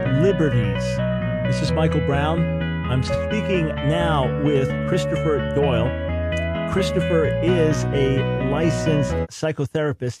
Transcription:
<<
  \new Staff \with { instrumentName = "Soft synth lead" } { \time 4/4 \key b \major \tempo 4 = 129 dis''8 cis''8 b'8 cis''8 dis''4 cis''8 b'8 | b'8 cis''4 r4 cis''4 d''8~ | d''4 b'4 cis''2 | dis''8 cis''8 \tuplet 3/2 { dis''4 e''8 } e''8 cis''4. |
dis''4 b'4 dis''4 cis''8 b'8 | }
  \new Staff \with { instrumentName = "Clean electric guitar" } { \time 4/4 \key b \major <b, b'>8 b8 cis'16 dis'16 b'8 fis8 dis'8 b'8 e8 | <e b'>8 cis'8 gis'8 b'8 gis8 gis'8 b'8 d8 | <d a'>8 cis'8 fis'8 a'8 a8 fis'8 a'8 fis'8 | <e b'>8 cis'8 gis'8 b'8 gis8 gis'8 b'8 gis'8 |
<b, b'>8 dis'8 fis'8 b'8 b8 fis'8 b'8 e8 | }
  \new Staff \with { instrumentName = "Steel-string acoustic guitar" } { \time 4/4 \key b \major r1 | r1 | r1 | r1 |
<b, fis b dis' fis'>8. <b dis' fis'>8. <fis b dis' fis'>4 <fis b dis' fis'>8 <fis b dis' fis'>8 <e b cis' gis'>8 | }
  \new Staff \with { instrumentName = "Picked electric bass" } { \clef bass \time 4/4 \key b \major b,,8 b,,8 b,,8 b,,8 b,,8 ais,,8 b,,8 e,8~ | e,8 e,8 e,8 e,8 e,8 e,8 e,8 d,8~ | d,8 d,8 d,8 d,8 d,8 d,8 d,8 d,8 | e,8 e,8 e,8 e,8 e,8 dis,8 e,8 ais,,8 |
b,,8 b,,8 b,,8 b,,8 b,,8 ais,,8 b,,8 e,8 | }
>>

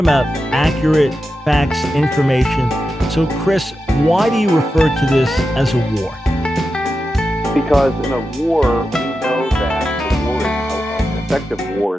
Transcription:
<<
  \new Staff \with { instrumentName = "String section" } { \time 4/4 \key a \mixolydian \tempo 4 = 101 <g'' a''>1~ | <g'' a''>1~ | <g'' a''>1~ | <g'' a''>1 |
<fis'' c''' d'''>1 | }
  \new Staff \with { instrumentName = "Clean electric guitar" } { \time 4/4 \key a \mixolydian a''16 g''16 e''16 c''2 a'8 g'8. | a'4 r2. | a''16 g''16 e''16 c''2 a'8 g'8. | a'4 r2 e''8 c''16 a'16 |
e'16 a'16 e'16 dis'16 d'8 a4 r4. | }
  \new Staff \with { instrumentName = "Tine electric piano" } { \time 4/4 \key a \mixolydian <b cis' e' g'>4~ <b cis' e' g'>16 r2 r8. | r8 <b cis' e' g'>8 <b cis' e' a'>4 r8 <b cis' e' fis'>8 <b cis' e' g'>8 <b cis' e' a'>8 | <b cis' e' a'>4~ <b cis' e' a'>16 r2 r8. | r8 <b cis' e' g'>8 <b cis' e' g'>4 r8 <b cis' e' g'>8 <b cis' e' fis'>8 <b cis' e' g'>8 |
<a c' e' fis'>4~ <a c' e' fis'>16 r2 r8. | }
  \new Staff \with { instrumentName = "Clean electric guitar" } { \time 4/4 \key a \mixolydian r8 <e a cis' g'>8 r8 <e a cis' g'>8 r8 <e a cis' g'>8 r8 <e a cis' g'>8 | r8 <e a cis' g'>8 r8 <e a cis' g'>8 r8 <e a cis' g'>8 r8 <e a cis' g'>8 | r8 <e a cis' g'>8 r8 <e a cis' g'>8 r8 <e a cis' g'>8 r8 <e a cis' g'>8 | r8 <e a cis' g'>8 r8 <e a cis' g'>8 r8 <e a cis' g'>8 r8 <e a cis' g'>8 |
r8 <fis a c' fis'>8 r8 <fis a c' fis'>8 r8 <fis a c' fis'>8 r8 <fis a c' fis'>8 | }
  \new Staff \with { instrumentName = "Fingered electric bass" } { \clef bass \time 4/4 \key a \mixolydian a,,4 a,,4. e,4. | a,,4 a,,4. a,4. | a,,4 a,,4. e,4. | a,,4 a,,4. a,4. |
d,4 d,4. a,,4. | }
  \new DrumStaff \with { instrumentName = "Drums" } \drummode { \time 4/4 <hh bd>8 hh8 <hh bd sn>8 hh16 sn16 hh8 <hh bd>8 <hh sn>8 hh8 | <hh bd>8 hh16 sn16 <hh bd sn>8 hh8 hh8 <hh bd>8 <hh sn>8 hh8 | <hh bd>8 hh16 sn16 <hh bd sn>8 hh8 hh8 <hh bd>8 <hh sn>8 hh8 | <hh bd>8 hh8 <hh bd sn>8 hh8 hh8 <hh bd>8 <hh sn>8 hh8 |
<hh bd>8 hh16 sn16 <hh bd sn>8 hh8 hh8 <hh bd>8 <hh sn>8 hh8 | }
>>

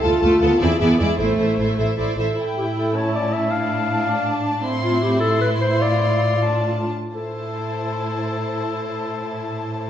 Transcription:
<<
  \new Staff \with { instrumentName = "Violin section" } { \time 6/8 \key a \minor \tempo 4. = 101 f'4. e'4. | c''4. c''8 d''8 e''8 | g''4. a''4. | a''2. |
c'''4. c'''4.~ | c'''4. a''4 r8 | a''2.~ | a''2. | }
  \new Staff \with { instrumentName = "Violin section" } { \time 6/8 \key a \minor <a' a''>8 <a' a''>8 <a' a''>8 <d'' e''>8 <d'' e''>8 <d'' e''>8 | <c'' e''>8 <c'' e''>8 <c'' e''>8 <c'' e''>8 <c'' e''>8 <c'' e''>8 | e'4. cis'4. | d'2. |
e'2. | f'4. d'4 r8 | c''2.~ | c''2. | }
  \new Staff \with { instrumentName = "Clarinet" } { \time 6/8 \key a \minor r2. | r2. | r8 g'8 a'8 cis''8 d''8 e''8 | f''2~ f''8 r8 |
r8 f'8 g'8 a'8 b'8 c''8 | d''2~ d''8 r8 | a'2.~ | a'2. | }
  \new Staff \with { instrumentName = "Viola section" } { \time 6/8 \key a \minor <f' a'>8 <f' a'>8 <f' a'>8 <e' gis'>8 <e' gis'>8 <e' gis'>8 | <e' a'>8 <e' a'>8 <e' a'>8 <e' a'>8 <e' a'>8 <e' a'>8 | e'2.~ | e'4. d'4. |
c'4. e'4.~ | e'4. f'4 r8 | e'2.~ | e'2. | }
  \new Staff \with { instrumentName = "Cello section" } { \time 6/8 \key a \minor r8 a8 b8 c'8 b8 gis8 | a4. r4. | a,2.~ | a,2. |
a,2.~ | a,2~ a,8 r8 | a,2.~ | a,2. | }
  \new Staff \with { instrumentName = "Double bass section" } { \clef bass \time 6/8 \key a \minor d,8 d,8 d,8 e,8 e,8 e,8 | a,,8 a,,8 a,,8 a,,8 a,,8 a,,8 | r2. | r2. |
r2. | r2. | r2. | r2. | }
>>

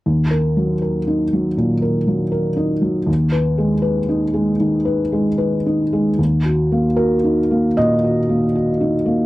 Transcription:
\new Staff \with { instrumentName = "Felt piano" } { \time 4/4 \key ees \minor \tempo 4 = 79 << { r1 | r1 | r4 bes'4 ees''2 | } \\ { \tuplet 3/2 { ees,8 bes'8 ges8 bes'8 ees'8 ges8 bes,8 bes'8 ges8 bes'8 ees'8 ges8 } | \tuplet 3/2 { ees,8 ces''8 aes8 ces''8 ees'8 aes8 ees8 ces''8 aes8 ces''8 ees'8 aes8 } | \tuplet 3/2 { ees,8 ges'8 bes8 ges'8 ees'8 bes8 bes,8 ges'8 bes8 ges'8 ees'8 bes8 } | } >> }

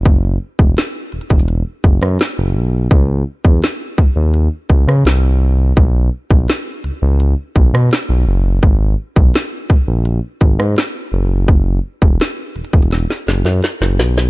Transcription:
<<
  \new Staff \with { instrumentName = "Analog synth bass" } { \clef bass \time 4/4 \key e \lydian \tempo 4 = 84 fis,,8 r16 e,,16 r8 e,,16 e,,8 r16 fis,,16 fis,16 r16 fis,,16 b,,8 | cis,8 r16 e,16 r8 dis,16 dis,8 r16 cis,16 cis16 bis,,4 | b,,8 r16 b,,16 r8 cis,16 cis,8 r16 b,,16 b,16 r16 b,,16 fis,,8 | gis,,8 r16 b,,16 r8 ais,,16 ais,,8 r16 gis,,16 gis,16 r8 fis,,8~ |
fis,,8 r16 e,,16 r8 e,,16 e,,8 r16 fis,,16 fis,16 r16 fis,,16 b,,8 | }
  \new DrumStaff \with { instrumentName = "Drums" } \drummode { \time 4/4 <hh bd>8. bd16 <hh sn>8 hh32 hh32 <hh bd>32 hh32 hh8 <hh bd>16 <hh ss>16 <hh sn>4 | <hh bd>8. bd16 <hh sn>8 <hh bd>8 hh8 <hh bd>16 ss16 <hh sn>4 | <hh bd>8. bd16 <hh sn>8 hh8 hh8 <hh bd>16 ss16 <hh sn>4 | <hh bd>8. bd16 <hh sn>8 <hh bd>8 hh8 <hh bd>16 ss16 <hh sn>4 |
<hh bd>8. bd16 <hh sn>8 hh32 hh32 <hh bd>32 hh32 <hh sn>16 sn16 <hh sn>16 <hh sn>16 <hh sn>16 sn16 sn16 sn16 | }
>>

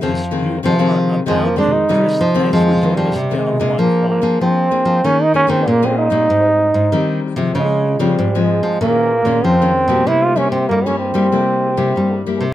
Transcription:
<<
  \new Staff \with { instrumentName = "Trombone" } { \time 4/4 \key f \minor \tempo 4 = 96 r2 aes16 bes16 d'16 ees'4 r16 | \tuplet 3/2 { aes4 g8~ g8 aes4 } bes8 bes8 c'4 | des'16 ees'16 des'16 c'16 bes16 c'16 ees'2 r8 | \tuplet 3/2 { aes4 g8~ g8 aes4 } bes4 c'4 |
e'16 f'16 des'16 c'16 bes16 des'16 c'2 r8 | }
  \new Staff \with { instrumentName = "Nylon-string guitar" } { \clef bass \time 4/4 \key f \minor << { <ees aes c'>16 r16 <ees aes c'>8 <ees aes c'>16 <ees aes c'>8. <ees aes c'>16 r16 <ees aes c'>8 <ees aes c'>8 r16 <ees aes c'>16~ | <ees aes c'>8 <ees aes c'>8 r16 <ees aes c'>8 <bes d' aes'>4 <bes d' aes'>8. <bes d' aes'>8 | <bes des' aes'>16 r16 <bes des' aes'>16 <bes des' aes'>8 <bes des' aes'>8 <g c' ees'>4 r16 <g c' ees'>8. <f aes c'>16~ | <f aes c'>8 r16 <f aes c'>8 <f aes c'>8. <ees aes des'>8 r16 <ees aes des'>8 <ees aes des'>8 <g bes e'>16~ |
<g bes e'>8 <g bes e'>8. <g bes e'>8 <g bes e'>16 <g bes e'>8. <g bes e'>8. <g bes e'>16 r16 | } \\ { f,4 c4 f,4 c4 | f,4 c4 f4 f4 | ees4 bes,4 aes,4 ees4 | des4 aes,4 bes,4 f,4 |
c4 g,4 c4 g,4 | } >> }
  \new Staff \with { instrumentName = "Nylon-string guitar" } { \clef bass \time 4/4 \key f \minor f4 f4 f8 aes8 g8 f8 | f8. f16 c8. c16 f8. f16 f8 r16 f16 | ees8. ees16 bes,8. bes,16 aes,8. aes,16 ees8 r16 c16 | des8. des16 aes,8. f16 bes,8. bes,16 f8 r16 b,16 |
c8. c16 g8. g4 c16 g8 r16 c16 | }
>>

